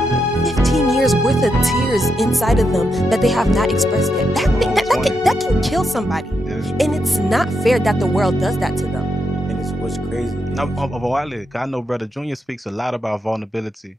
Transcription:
0.00 0.10 E4 medium
0.00 2.45 G#4 medium
0.00 0.56 G#5 medium
0.00 0.56 G#5 loud
0.09 0.20 E1 medium
0.09 0.19 E1 medium
0.09 0.19 E2 medium
0.09 0.18 B3 medium
0.09 0.43 G#4 medium
0.34 0.42 E1 medium
0.34 0.44 E1 medium
0.34 0.42 E2 soft
0.34 0.42 B3 medium
0.57 0.66 E1 medium
0.57 0.68 E1 medium
0.57 0.66 E2 medium
0.57 0.80 B3 medium
0.57 1.04 B4 medium
0.57 1.51 G#5 medium
0.57 taiko medium
1.05 1.14 E1 medium
1.05 1.15 E1 medium
1.05 1.14 E2 medium
1.05 1.13 B3 medium
1.05 2.01 G#4 medium
1.29 1.37 E1 medium
1.29 1.39 E1 medium
1.29 1.38 E2 medium
1.29 1.37 B3 medium
1.53 1.61 E1 medium
1.53 1.63 E1 medium
1.53 1.61 E2 medium
1.53 1.75 B3 medium
1.53 2.00 B5 loud
1.53 2.00 B5 medium
1.53 taiko medium
1.76 1.87 E1 medium
1.76 1.86 E1 medium
1.76 1.86 E2 medium
1.76 1.84 B3 medium
1.99 2.11 E1 medium
1.99 2.10 E1 medium
1.99 2.10 E2 soft
1.99 2.08 B3 medium
1.99 2.49 G#4 medium
1.99 2.24 G#5 medium
1.99 2.25 G#5 medium
2.25 2.34 E1 medium
2.25 2.33 E1 medium
2.25 2.33 E2 soft
2.25 2.33 B3 medium
2.47 2.59 F#1 medium
2.47 2.57 F#1 medium
2.47 3.17 F#2 medium
2.47 2.57 F#2 medium
2.47 2.71 A3 medium
2.47 6.30 F#4 medium
2.47 3.44 F#4 medium
2.47 2.93 A4 medium
2.47 2.94 A4 medium
2.47 taiko medium
2.96 3.07 F#1 soft
2.96 3.06 F#1 soft
2.96 3.06 F#2 soft
2.96 3.04 A3 soft
2.96 3.33 C#5 medium
2.96 3.34 C#5 medium
3.21 3.31 F#1 soft
3.21 3.30 F#1 soft
3.21 3.30 F#2 soft
3.21 3.29 A3 soft
3.34 3.46 D5 medium
3.34 3.47 D5 medium
3.45 3.56 F#1 medium
3.45 3.54 F#1 medium
3.45 3.54 F#2 medium
3.45 3.69 A3 medium
3.45 4.46 A4 medium
3.45 4.43 C#5 medium
3.45 4.46 C#5 medium
3.45 taiko medium
3.71 3.81 F#1 soft
3.71 3.79 F#1 soft
3.71 3.79 F#2 soft
3.71 3.79 A3 soft
3.95 4.05 F#1 soft
3.95 4.04 F#1 soft
3.95 4.04 F#2 soft
3.95 4.03 A3 soft
4.20 4.30 F#1 soft
4.20 4.28 F#1 soft
4.20 4.29 F#2 soft
4.20 4.29 A3 soft
4.45 4.56 F#1 medium
4.45 4.54 F#1 soft
4.45 4.53 F#2 soft
4.45 4.70 A3 medium
4.45 6.28 A4 medium
4.45 6.03 F#5 medium
4.45 6.04 F#5 medium
4.45 taiko medium
4.97 5.08 F#1 soft
4.97 5.06 F#1 soft
4.97 5.05 F#2 soft
4.97 5.05 A3 soft
5.23 5.34 F#1 soft
5.23 5.32 F#1 soft
5.23 5.31 F#2 soft
5.23 5.31 A3 soft
5.50 5.60 F#1 soft
5.50 5.58 F#1 soft
5.50 5.58 F#2 soft
5.50 5.75 A3 soft
5.50 taiko medium
5.76 5.88 F#1 soft
5.76 5.85 F#1 soft
5.76 5.84 F#2 soft
5.76 5.84 A3 soft
6.03 6.15 F#1 soft
6.03 6.12 F#1 soft
6.03 6.11 F#2 soft
6.03 6.12 A3 soft
6.30 10.73 F#1 soft
6.30 10.74 F#1 soft
6.30 10.73 F#2 soft
6.30 10.73 A3 soft
6.30 10.73 F#4 soft
6.30 10.72 F#5 soft
6.30 taiko soft

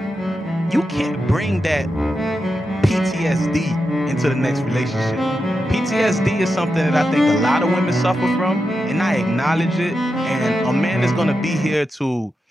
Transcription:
0.00 0.18 G3 medium
0.17 0.42 F#3 medium
0.43 0.67 E3 medium
0.68 0.91 F#3 medium
0.92 1.16 D3 medium
1.17 1.41 B2 medium
1.43 1.66 G2 medium
1.67 1.91 E2 medium
1.92 2.16 D2 medium
2.18 2.41 A3 medium
2.42 2.65 F#3 medium
2.66 2.90 G3 medium
2.88 3.13 F#3 medium
3.13 3.38 E3 medium
3.38 3.63 D3 medium
3.63 3.88 E3 medium
3.89 4.14 D3 medium
4.13 4.39 B2 medium
4.39 4.65 C#3 medium
4.65 4.91 B2 medium
4.91 5.17 A2 medium
5.18 5.42 C4 medium
5.42 5.67 F#3 medium
5.68 5.92 B3 medium
5.91 6.15 A3 medium
6.14 6.39 G3 medium
6.39 6.64 F#3 medium
6.64 6.89 E3 medium
6.88 7.14 C4 medium
7.14 7.39 D4 medium
7.40 7.64 B3 medium
7.64 7.89 F#3 medium
7.90 8.14 B2 medium
8.17 8.40 B3 medium
8.43 8.66 G3 medium
8.67 8.90 A3 medium
8.92 9.15 G3 medium
9.17 9.41 F#3 medium
9.42 9.66 E3 medium
9.65 9.90 F#3 medium
9.92 10.16 B3 medium
10.15 10.41 C4 medium
10.41 10.66 A3 medium
10.67 10.93 G3 medium
10.93 11.19 B2 medium
11.20 11.45 G3 medium
11.46 11.70 F3 medium
11.70 11.75 G3 medium

